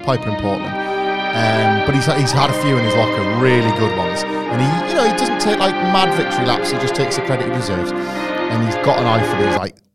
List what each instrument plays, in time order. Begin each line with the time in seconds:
Already playing: violin section F4
0.10 double bass section C2, violin section D#4 D#5
0.65 viola section G3 D#4, violin section G4 G5
1.20 double bass section C2
1.79 viola section G3 D#4
2.37 double bass section C2, cello section D#4, violin section C5 C6
2.92 viola section G3 D#4
3.44 double bass section C2, cello section F4, violin section A#4 A#5
3.97 viola section G3 D#4, cello section D#4
4.41 violin section A#5
4.47 double bass section C2, viola section F3 D4, cello section F4, violin section G#4 G#5
5.00 viola section F3 D4
5.50 double bass section C2, violin section G4 G5, cello section G4
6.02 viola section F3 D4, cello section F4
6.55 double bass section C2, violin section F4 F5, cello section G#4
7.08 viola section F3 D4, cello section G4
7.61 double bass section C2, cello section F4
8.13 viola section F3 D4, violin section D#4 D#5
8.65 double bass section F1, viola section F3 D4, violin section F4 F5, cello section G#4
9.18 violin section G#4 G#5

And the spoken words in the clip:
Piper in Portland. Um, but he's he's had a few in his locker, really good ones. And he, you know, he doesn't take like mad victory laps. He just takes the credit he deserves. And he's got an eye for these like